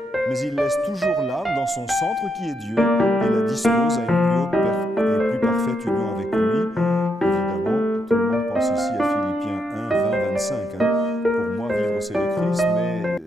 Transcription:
0.14 0.41 C5 medium
0.58 0.85 D5 medium
1.02 1.29 D#5 medium
1.45 1.72 F5 medium
1.89 2.75 G5 medium
2.77 2.99 A#3 medium
2.77 3.62 D5 medium
3.00 3.21 G3 medium
3.21 3.48 A3 medium
3.65 3.92 A#3 medium
3.65 4.50 F5 medium
4.09 4.36 F3 medium
4.53 4.80 G3 medium
4.53 4.81 D#5 medium
4.97 5.25 A3 medium
4.97 5.19 D5 medium
5.20 8.07 C5 medium
5.42 5.70 A#3 medium
5.87 6.15 G3 medium
6.33 6.60 A3 medium
6.77 7.04 F3 medium
7.21 7.49 G3 medium
7.66 7.94 A3 medium
8.11 8.39 A#3 medium
8.11 8.32 A#4 medium
8.33 8.55 D5 medium
8.55 8.83 C4 medium
8.55 8.77 D#5 medium
8.78 9.87 F5 medium
9.00 9.87 D4 medium
9.91 10.78 G3 medium
9.91 10.12 D#5 medium
10.13 10.35 C5 medium
10.35 10.63 D5 medium
10.80 11.67 A#3 medium
10.80 11.08 D#5 medium
11.25 11.53 A#4 medium
11.70 11.98 G#3 medium
11.70 11.98 C5 medium
12.15 12.37 G3 medium
12.15 12.42 D5 medium
12.37 13.18 F3 medium
12.59 12.87 D#5 medium
13.04 13.18 C5 medium

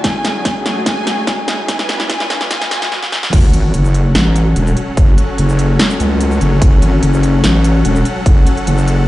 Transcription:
0.00 0.70 E4 medium
0.00 0.70 F#5 medium
0.00 0.58 G#5 medium
0.00 snare medium
0.00 closed hi-hat medium
0.00 riser medium
0.04 1.67 F#2 medium
0.04 1.67 F#3 medium
0.04 1.67 A3 medium
0.04 2.34 F#4 medium
0.04 1.67 G#4 medium
0.04 kick loud
0.15 2.35 A3 medium
0.25 snare medium
0.25 closed hi-hat medium
0.39 2.31 G#5 medium
0.45 kick loud
0.45 snare medium
0.45 closed hi-hat medium
0.66 0.85 G#5 medium
0.66 snare medium
0.66 closed hi-hat medium
0.86 1.40 G#5 loud
0.86 kick loud
0.86 snare medium
0.86 closed hi-hat medium
1.07 snare medium
1.07 closed hi-hat medium
1.27 kick loud
1.27 snare medium
1.27 closed hi-hat medium
1.48 1.67 G#5 medium
1.48 snare medium
1.48 closed hi-hat medium
1.68 2.91 B2 medium
1.68 2.91 F#3 medium
1.68 2.92 D4 medium
1.68 2.91 D4 medium
1.68 2.91 B4 medium
1.68 2.08 G#5 loud
1.68 kick loud
1.68 snare medium
1.68 closed hi-hat medium
1.79 snare medium
1.89 snare loud
1.89 closed hi-hat medium
1.93 2.92 B4 medium
1.93 2.92 F#5 medium
2.00 snare medium
2.10 2.49 G#5 loud
2.10 kick medium
2.10 snare loud
2.10 closed hi-hat medium
2.20 snare medium
2.30 snare loud
2.30 closed hi-hat soft
2.41 snare medium
2.51 2.70 G#5 loud
2.51 kick loud
2.51 snare loud
2.51 closed hi-hat medium
2.61 snare medium
2.71 2.90 G#5 loud
2.71 snare loud
2.71 closed hi-hat medium
2.82 snare medium
2.92 snare medium
3.03 snare medium
3.12 snare medium
3.23 snare medium
3.33 3.52 F#1 loud
3.33 9.07 F#3 medium
3.33 9.07 C#4 medium
3.33 9.07 A4 medium
3.33 9.07 F#5 medium
3.33 kick loud
3.33 closed hi-hat medium
3.33 crash loud
3.33 sub drop medium
3.53 3.72 G#1 loud
3.53 closed hi-hat medium
3.64 9.07 A4 medium
3.74 4.14 F#1 medium
3.74 closed hi-hat medium
3.85 shaker medium
3.94 closed hi-hat medium
4.15 4.55 A1 medium
4.15 snare loud
4.15 closed hi-hat medium
4.36 closed hi-hat medium
4.56 4.75 E1 loud
4.56 closed hi-hat medium
4.67 shaker medium
4.77 closed hi-hat medium
4.97 5.16 F#1 loud
4.97 kick loud
4.97 closed hi-hat medium
5.18 closed hi-hat medium
5.38 5.78 F#1 medium
5.38 closed hi-hat medium
5.49 shaker medium
5.59 closed hi-hat medium
5.79 snare loud
5.79 closed hi-hat medium
5.90 shaker medium
6.00 6.40 C#2 loud
6.00 closed hi-hat medium
6.00 shaker medium
6.21 closed hi-hat medium
6.31 shaker medium
6.41 6.60 F#1 loud
6.41 closed hi-hat medium
6.62 6.81 F#1 loud
6.62 kick loud
6.62 closed hi-hat medium
6.82 7.01 G#1 loud
6.82 closed hi-hat medium
7.03 7.42 F#1 medium
7.03 closed hi-hat medium
7.14 shaker medium
7.23 closed hi-hat medium
7.44 7.83 A1 loud
7.44 snare loud
7.44 closed hi-hat medium
7.64 closed hi-hat medium
7.85 8.04 E1 loud
7.85 closed hi-hat medium
7.96 shaker medium
8.05 closed hi-hat medium
8.26 8.45 F#1 loud
8.26 kick loud
8.26 closed hi-hat medium
8.47 closed hi-hat medium
8.57 closed hi-hat soft
8.67 9.07 F#1 medium
8.67 closed hi-hat medium
8.78 shaker medium
8.88 closed hi-hat medium

